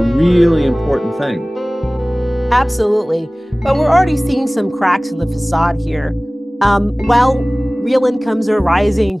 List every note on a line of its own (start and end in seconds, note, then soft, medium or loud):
0.00 0.25 G#1 medium
0.00 0.21 B3 medium
0.00 0.30 C#4 loud
0.00 0.23 F#4 medium
0.00 0.26 A4 medium
0.00 0.26 C#5 medium
0.00 0.28 C#5 medium
0.00 0.26 C#6 medium
0.22 3.60 A3 medium
0.27 0.90 A1 loud
0.27 0.74 B3 medium
0.27 3.62 E4 medium
0.27 3.63 A4 medium
0.27 3.63 G5 medium
0.27 3.64 A5 medium
0.31 3.64 G4 medium
0.36 3.67 B4 medium
0.73 1.33 A3 medium
1.56 1.95 C4 medium
1.83 2.79 B1 loud
1.99 3.21 B3 medium
3.52 3.66 A#1 medium
3.62 6.98 A3 medium
3.62 7.01 C#4 medium
3.68 4.28 B1 loud
3.68 7.03 D4 medium
3.75 7.05 B4 medium
5.21 6.17 A1 medium
6.64 7.01 A#1 medium
6.99 9.10 A3 medium
7.04 7.67 B1 medium
7.04 9.10 C#4 medium
7.08 9.10 D4 medium
7.13 9.10 B4 medium
8.59 9.10 C#2 medium